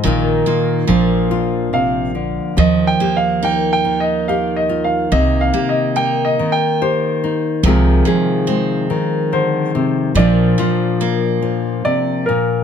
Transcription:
<<
  \new Staff \with { instrumentName = "Grand piano" } { \time 3/4 \key bes \mixolydian \tempo 4 = 71 ees''8 r4. f''4 | \tuplet 3/2 { ees''8 g''8 f''8 g''8 g''8 ees''8 f''8 ees''8 f''8 } | \tuplet 3/2 { ees''8 f''8 ees''8 g''8 ees''8 g''8 } c''4~ | c''2 c''4 |
d''2 d''8 bes'8 | }
  \new Staff \with { instrumentName = "Nylon-string guitar" } { \time 3/4 \key bes \mixolydian << { <ees bes ees' f'>8 f'8 <f bes d' f'>8 f'4.~ | f'8 g'8 bes4 g'8 f'8 | r8 g'8 bes4 g'8 ees'8 | <ees aes f' aes'>8 aes'8 aes2 |
<f bes d' f'>8 f'8 bes2 | } \\ { bes,4 bes,4 c8 d8 | ees,4. ees4. | c4. ees4. | c4. ees8 d8 c8 |
bes,4. f8 c8 bes,8 | } >> }
  \new Staff \with { instrumentName = "Steel-string acoustic guitar" } { \time 3/4 \key bes \mixolydian ees8 bes8 f2 | f8 bes8 ees'2 | bes8 bes8 ees'2 | f8 f8 c'2 |
f8 f8 bes2 | }
  \new Staff \with { instrumentName = "Upright bass" } { \clef bass \time 3/4 \key bes \mixolydian bes,,8 r8 bes,,2 | ees,8 r2 r8 | c,8 r2 r8 | c,8 r2 r8 |
bes,,8 r2 r8 | }
>>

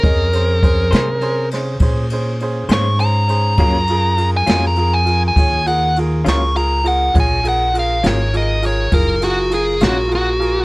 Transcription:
<<
  \new Staff \with { instrumentName = "Lead electric guitar" } { \time 12/8 \key ges \lydian \tempo 4. = 68 bes'2~ bes'8 r2 des'''8 bes''4~ | bes''4~ bes''16 aes''8 bes''8 aes''8 aes''8. ges''8 r8 des'''8 bes''8 ges''8 | aes''8 ges''8 f''8 des''8 ees''8 des''8 bes'8 ges'8 aes'8 ges'8 ges'4 | }
  \new Staff \with { instrumentName = "Upright piano" } { \time 12/8 \key ges \lydian <des' aes' ees''>8 <des' aes' c''>8 <des' aes' c''>8 <des' aes' c''>8 <des' aes' c''>8 <des' aes' c''>8 <des' aes' c''>8 <des' aes' c''>8 <des' aes' c''>8 <des' aes' c''>8 <des' aes' c''>8 <des' aes' c''>8 | <f' aes' bes'>8 <f' aes' bes'>8 <f' aes' bes'>8 <f' aes' bes'>8 <f' aes' bes'>8 <f' aes' bes'>8 <f' aes' des''>8 <f' aes' bes'>8 <f' aes' bes'>8 <f' aes' bes'>8 <f' aes' bes'>8 <f' aes' bes'>8 | <f' aes' des''>8 <f' aes' bes'>8 <f' aes' bes'>8 <f' aes' bes'>8 <f' aes' bes'>8 <f' aes' bes'>8 <f' aes' bes'>8 <f' aes' bes'>8 <f' aes' bes'>8 <f' aes' bes'>8 <f' aes' bes'>8 <f' aes' bes'>8 | }
  \new Staff \with { instrumentName = "Clean electric guitar" } { \time 12/8 \key ges \lydian r4. <bes des' aes' c''>8 r2 r8 <bes des' aes' c''>8 r4 | <ges bes des' f'>8 r4 <ges bes des' f'>8 r2 r8 <ges bes des' f'>8 r4 | r4. <ges bes des' f'>8 r2 r8 <ges bes des' f'>8 r4 | }
  \new Staff \with { instrumentName = "Upright bass" } { \clef bass \time 12/8 \key ges \lydian f,4. c4. bes,4. aes,4. | ges,4. f,4. ees,4. des,4. | bes,,4. aes,,4. ges,,4. bes,,4. | }
  \new DrumStaff \with { instrumentName = "Drums" } \drummode { \time 12/8 <bd cymr>8 cymr8 <bd cymr>8 <cymr sn>8 cymr8 <cymr sn>8 <bd cymr>8 cymr8 cymr8 <cymr sn>8 cymr8 cymr8 | <bd cymr>8 cymr8 cymr8 <cymr sn>8 cymr8 cymr8 <bd cymr>8 cymr8 cymr8 <cymr sn>8 cymr8 cymr8 | <bd cymr>8 cymr8 cymr8 <cymr sn>8 cymr8 cymr8 <bd cymr>8 cymr8 cymr8 <cymr sn>8 cymr8 cymr8 | }
>>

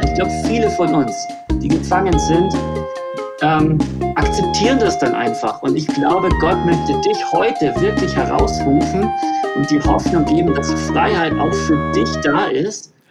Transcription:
<<
  \new Staff \with { instrumentName = "Soprano saxophone" } { \time 5/4 \key ees \mixolydian \tempo 4 = 144 f''4 f''2~ f''8 r4 g''8 | aes''4 c''2~ c''8 r4 f''8 | aes''4 f''2~ f''8 r8 aes''8 c'''8 | bes''8 aes''4. g''4 f''8 ees''4 f''8~ |
f''4. g''4 ees''4 des''8 f''4 | des''4 ees''4 des''4 des''4 ees''8 des''8 | }
  \new Staff \with { instrumentName = "Synth arpeggio sound" } { \time 5/4 \key ees \mixolydian g'8 ees'8 ees'8 f'8 ees'8 g'4 ees'4 ees'8 | aes'8 f'8 f'8 g'8 f'8 aes'4 f'4 f'8 | aes'8 f'8 f'8 g'8 f'8 aes'4 f'4 f'8 | aes'8 f'8 f'8 g'8 f'8 aes'4 f'4 f'8 |
g'8 ees'8 ees'8 f'8 ees'8 g'4 ees'4 ees'8 | g'8 ees'8 ees'8 f'8 ees'8 g'4 ees'4 ees'8 | }
  \new Staff \with { instrumentName = "Fretless electric bass" } { \clef bass \time 5/4 \key ees \mixolydian ees,2 r4. c,8 des,8 ees,8 | ees,2 r4. c,4. | ees,2 r2. | ees,2 r4. c,4. |
ees,2 r4. c,8 des,8 ees,8 | ees,2 bes,,8 ees,2 r8 | }
  \new DrumStaff \with { instrumentName = "Drums" } \drummode { \time 5/4 <hh bd>8 hh8 <hh sn>8 hh8 hh8 hh8 <hh sn>8 <hh bd>8 <hh sn>8 hh8 | <hh bd>8 hh8 <hh sn>8 hh8 hh8 <hh sn>8 hh8 hh8 <hh sn>8 hh8 | <hh bd>8 hh8 <hh sn>8 <hh sn>8 hh8 hh8 hh8 hh8 <hh sn>8 hh8 | <hh bd>8 hh8 <hh sn>8 hh8 hh8 hh8 hh8 <hh sn>8 <hh sn>8 <hh sn>8 |
<hh bd>8 hh8 <hh sn>8 hh8 hh8 <hh sn>8 hh8 <hh bd>8 <hh sn>8 hh8 | r4 r4 r4 r4 r4 | }
>>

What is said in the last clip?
Ich glaube, viele von uns, die gefangen sind, ähm, akzeptieren das dann einfach. Und ich glaube, Gott möchte dich heute wirklich herausrufen und die Hoffnung geben, dass Freiheit auch für dich da ist.